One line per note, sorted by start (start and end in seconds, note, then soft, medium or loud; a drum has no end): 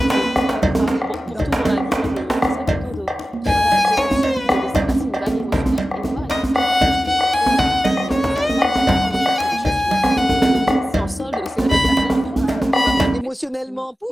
0.00 0.10 B4 medium
0.10 0.47 B4 medium
0.10 cowbell soft
0.10 djembe slap medium
0.24 high conga medium
0.36 bombo rim medium
0.36 djembe tone medium
0.49 bombo rim soft
0.49 djembe slap medium
0.62 bombo low medium
0.62 cowbell medium
0.62 djembe slap medium
0.62 low conga medium
0.62 djembe bass medium
0.75 djembe tone medium
0.75 high conga soft
0.88 djembe slap medium
0.88 djembe slap soft
0.88 djembe tone medium
1.02 bombo rim medium
1.14 bombo rim soft
1.14 djembe slap medium
1.14 high conga soft
1.27 bombo rim soft
1.27 high conga medium
1.39 bombo low medium
1.39 cowbell medium
1.39 djembe tone medium
1.39 djembe bass medium
1.52 djembe slap medium
1.65 cowbell soft
1.65 djembe slap medium
1.65 djembe tone medium
1.65 low conga medium
1.78 bombo rim medium
1.91 djembe slap medium
1.91 djembe tone medium
2.04 bombo low medium
2.04 djembe tone medium
2.04 djembe bass medium
2.16 cowbell soft
2.16 djembe slap medium
2.30 djembe slap medium
2.30 high conga medium
2.42 bombo rim medium
2.42 djembe tone medium
2.55 bombo rim soft
2.67 bombo low loud
2.67 cowbell medium
2.67 djembe slap medium
2.67 djembe bass medium
2.67 low conga medium
2.81 djembe slap soft
2.81 high conga soft
2.94 djembe slap soft
2.94 djembe tone medium
3.08 bombo rim medium
3.08 cowbell soft
3.19 bombo rim soft
3.19 djembe slap medium
3.19 high conga soft
3.33 bombo rim soft
3.33 high conga medium
3.46 3.99 G#5 medium
3.46 bombo low medium
3.46 cowbell medium
3.46 djembe tone medium
3.46 djembe bass medium
3.72 cowbell soft
3.72 djembe slap medium
3.72 low conga medium
3.85 bombo rim medium
3.97 4.25 C#5 medium
3.97 djembe slap medium
3.97 djembe tone medium
4.11 bombo low medium
4.11 djembe bass medium
4.23 4.62 B4 medium
4.23 cowbell medium
4.23 djembe slap medium
4.37 high conga medium
4.49 bombo rim loud
4.49 djembe tone medium
4.62 bombo rim soft
4.74 bombo low medium
4.74 cowbell medium
4.74 djembe slap medium
4.74 djembe bass medium
4.74 low conga medium
4.89 djembe bass medium
5.00 bombo rim soft
5.00 djembe slap soft
5.00 djembe tone medium
5.14 bombo rim medium
5.14 cowbell medium
5.14 high conga soft
5.26 djembe slap medium
5.26 djembe tone medium
5.40 bombo rim soft
5.40 high conga medium
5.52 bombo low medium
5.52 cowbell soft
5.52 djembe slap medium
5.52 djembe tone medium
5.52 djembe bass medium
5.66 djembe slap soft
5.66 high conga soft
5.66 djembe bass medium
5.78 cowbell soft
5.78 djembe slap medium
5.78 low conga medium
5.91 bombo rim medium
5.91 high conga soft
6.03 djembe tone medium
6.17 bombo low medium
6.17 djembe bass soft
6.30 6.42 D#5 medium
6.30 cowbell soft
6.30 djembe slap medium
6.43 djembe slap soft
6.43 djembe bass medium
6.56 7.04 F#5 medium
6.56 bombo rim medium
6.56 high conga soft
6.56 djembe tone medium
6.81 bombo low medium
6.81 cowbell medium
6.81 djembe slap medium
6.81 djembe tone medium
6.81 low conga medium
6.81 djembe bass medium
6.95 djembe slap soft
6.95 high conga soft
7.07 7.35 F#5 medium
7.07 djembe slap soft
7.07 djembe tone medium
7.21 bombo rim medium
7.33 7.61 G#5 medium
7.33 bombo rim soft
7.33 djembe slap medium
7.33 high conga soft
7.46 bombo rim soft
7.46 djembe tone medium
7.46 high conga medium
7.58 7.86 F#5 medium
7.58 bombo low medium
7.58 cowbell soft
7.58 djembe slap medium
7.58 djembe bass medium
7.85 8.10 D#5 medium
7.85 cowbell soft
7.85 djembe slap medium
7.85 djembe tone medium
7.85 low conga medium
7.97 bombo rim medium
8.11 8.37 C#5 medium
8.11 djembe tone medium
8.23 bombo low medium
8.23 djembe slap medium
8.23 djembe bass medium
8.36 8.63 D#5 medium
8.36 cowbell soft
8.36 djembe slap medium
8.49 djembe tone medium
8.49 high conga medium
8.62 9.12 F#5 medium
8.62 bombo rim loud
8.62 djembe tone medium
8.75 bombo rim soft
8.75 djembe tone medium
8.87 bombo low medium
8.87 cowbell medium
8.87 djembe slap medium
8.87 low conga medium
8.87 djembe bass medium
9.01 djembe slap soft
9.01 high conga soft
9.13 9.40 F#5 medium
9.13 djembe slap soft
9.13 djembe tone medium
9.26 bombo rim medium
9.26 cowbell soft
9.38 9.65 G#5 medium
9.38 bombo rim soft
9.38 djembe slap medium
9.38 high conga soft
9.52 bombo rim soft
9.52 high conga medium
9.65 10.19 G#5 medium
9.65 bombo low medium
9.65 cowbell soft
9.65 djembe tone medium
9.65 djembe bass medium
9.91 cowbell soft
9.91 djembe slap medium
9.91 low conga medium
10.04 bombo rim medium
10.04 djembe tone loud
10.17 10.68 F#5 medium
10.17 djembe tone medium
10.29 bombo low medium
10.29 djembe tone medium
10.29 djembe bass medium
10.42 cowbell soft
10.42 djembe slap medium
10.42 djembe tone loud
10.55 djembe tone medium
10.55 high conga medium
10.67 bombo rim medium
10.67 djembe tone medium
10.69 djembe tone medium
10.81 bombo rim soft
10.94 bombo low medium
10.94 cowbell medium
10.94 djembe slap medium
10.94 low conga medium
10.94 djembe bass medium
11.07 djembe slap soft
11.07 high conga soft
11.20 djembe slap soft
11.20 djembe tone medium
11.33 bombo rim medium
11.33 cowbell soft
11.46 bombo rim soft
11.46 djembe slap medium
11.46 high conga soft
11.58 bombo rim soft
11.58 djembe tone loud
11.58 high conga soft
11.71 11.95 B5 medium
11.71 bombo low medium
11.71 cowbell medium
11.71 djembe tone medium
11.71 djembe bass medium
11.85 djembe bass medium
11.97 cowbell soft
11.97 djembe slap medium
11.97 djembe tone medium
11.97 low conga medium
12.10 bombo rim medium
12.10 djembe tone medium
12.24 djembe tone medium
12.36 bombo low medium
12.36 djembe bass medium
12.48 cowbell soft
12.48 djembe slap medium
12.48 djembe tone medium
12.62 djembe tone medium
12.62 high conga soft
12.73 12.98 B5 medium
12.73 bombo rim medium
12.87 bombo rim soft
12.87 djembe bass medium
12.99 bombo low medium
12.99 cowbell medium
12.99 djembe slap medium
12.99 djembe tone medium
12.99 low conga medium
12.99 djembe bass medium